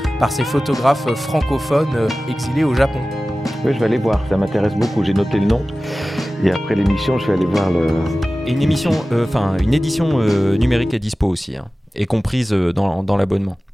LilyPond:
<<
  \new Staff \with { instrumentName = "Clean electric guitar" } { \time 4/4 \key aes \major \tempo 4 = 88 aes'8 c''4 des''8 c''4 bes'4 | aes'2 r2 | r4. bes'8 c''4 des''4 | ees''4 r2. | }
  \new Staff \with { instrumentName = "Tonewheel organ" } { \time 4/4 \key aes \major ees'1~ | ees'1~ | ees'1 | des'1 | }
  \new Staff \with { instrumentName = "Tonewheel organ" } { \clef bass \time 4/4 \key aes \major <c ees g''>1~ | <c ees g''>1 | <des fes aes'>1~ | <des fes aes'>1 | }
  \new Staff \with { instrumentName = "Twelve-string acoustic guitar" } { \clef bass \time 4/4 \key aes \major aes,8 c'8 ees'4 g8 c'4 ees'8 | aes,8 c'8 ees'8 c'8 g8 c'8 g8 ees'8 | des8 aes8 ees'8 aes8 fes8 aes8 fes8 ees'8 | des8 aes8 ees'8 aes8 fes8 aes8 fes8 ees'8 | }
  \new DrumStaff \with { instrumentName = "Drums" } \drummode { \time 4/4 <bd tomfh>8. tomfh16 sn4 <bd tomfh>8. tomfh16 sn8 tomfh8 | <bd tomfh>8. tomfh16 sn4 <bd tomfh>8. tomfh16 sn8 tomfh16 tomfh16 | <bd tomfh>8. tomfh16 sn4 <bd tomfh>8. tomfh16 sn8 tomfh16 tomfh16 | <bd tomfh>8. tomfh16 sn4 <bd tomfh>8. tomfh16 sn8 <bd tomfh>8 | }
>>